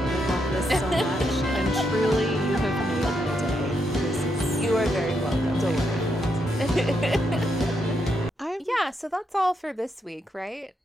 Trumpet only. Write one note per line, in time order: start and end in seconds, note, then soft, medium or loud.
0.00 1.20 E4 loud
1.43 1.68 C5 loud
1.66 2.13 B4 loud
2.12 2.35 G4 loud
2.35 2.56 G4 medium
2.58 3.06 G4 loud
3.05 3.26 F4 medium
3.27 3.69 F4 medium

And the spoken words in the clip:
I love this so much. and truly, you have made my day. This is you are very welcome. delightful. I'm, yeah, so that's all for this week, right?